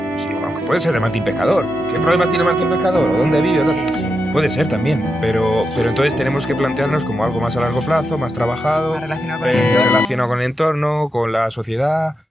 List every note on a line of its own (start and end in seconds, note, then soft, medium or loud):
0.00 0.90 G2 soft
0.00 0.47 G3 soft
0.00 0.62 B3 soft
0.00 0.60 D4 medium
0.00 0.12 E4 soft
0.00 0.90 E5 soft
0.28 0.81 E4 soft
0.59 0.94 B3 soft
0.59 1.62 E4 medium
0.94 2.91 A1 medium
0.94 2.91 E5 medium
1.28 1.82 C4 soft
1.60 2.15 E4 soft
1.60 2.92 F#4 medium
1.96 2.49 E2 soft
2.29 2.82 E4 soft
2.62 2.95 C4 soft
2.92 4.98 B1 medium
2.92 3.97 D#4 medium
2.92 4.99 F#5 medium
3.29 3.84 B3 soft
3.63 4.19 D#4 soft
3.96 4.54 F#2 soft
3.96 4.70 F#3 medium
4.35 4.90 D#4 medium
4.68 5.05 A3 medium
4.68 5.03 B3 soft
5.03 6.09 E2 medium
5.03 5.76 B3 medium
5.03 6.08 G5 medium
5.40 5.97 B3 soft
5.75 6.11 D4 medium
5.75 6.08 E4 soft
5.75 6.08 G4 soft
6.10 7.19 B1 medium
6.10 6.47 D#4 medium
6.10 7.18 A5 soft
6.46 7.08 C4 soft
6.46 6.59 E4 medium
6.58 6.66 D#4 soft
6.65 6.77 C4 soft
6.75 6.85 D#4 soft
6.85 7.22 F#3 medium
6.85 7.19 F#4 soft
6.85 7.19 A4 soft
7.23 9.49 E2 soft
7.23 8.34 G3 medium
7.23 8.25 G5 soft
7.61 8.21 B3 soft
7.99 8.60 E4 soft
8.36 8.99 B2 soft
8.36 8.78 F#5 soft
8.76 9.39 E4 soft
8.76 9.17 G5 soft
9.16 9.53 B3 soft
9.16 9.53 A5 medium
9.54 10.05 A2 medium
9.54 10.05 B5 loud
9.73 10.00 C4 medium
9.91 10.05 E4 medium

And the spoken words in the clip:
sí, aunque puede ser de Martín Pescador. ¿Qué problemas tiene Martín Pescador? ¿O dónde vive? O tal? Sí, sí. Puede ser también, pero, pero entonces tenemos que plantearnos como algo más a largo plazo, más trabajado, Más relacionado con el eh, entorno. relacionado con el entorno, con la sociedad,